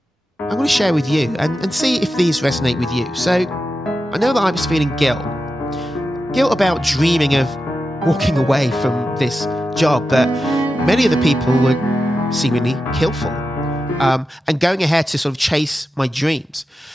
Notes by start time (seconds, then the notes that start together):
0.39 G#2
0.75 B3
1.10 D#3
1.45 B3
1.79 D#4
2.14 B3
2.48 E2
2.83 E3
3.18 B2
3.51 E3
3.86 G#3 E5
4.22 E3 G#5
4.57 D2
4.90 D3
5.25 A#2
5.60 D3
5.95 F3
6.29 D3
6.63 D#2
6.98 D#3
7.32 A#2
7.67 D#3
8.02 G3 G5
8.20 D#5
8.36 D#3 C#5
8.71 G#2
9.06 D#3
9.40 G#2
9.76 D#3
10.09 G#2 B3
10.44 D#3 C#4
10.78 E2 B3
11.14 B2
11.47 E3 B3
11.82 B2 G#3
12.17 E3
12.51 B2
12.86 D2
13.21 A#2
13.56 D3
13.89 F3 F4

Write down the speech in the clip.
I'm going to share with you and, and see if these resonate with you. So I know that I was feeling guilt guilt about dreaming of walking away from this job that many of the people were seemingly killed for, um, and going ahead to sort of chase my dreams.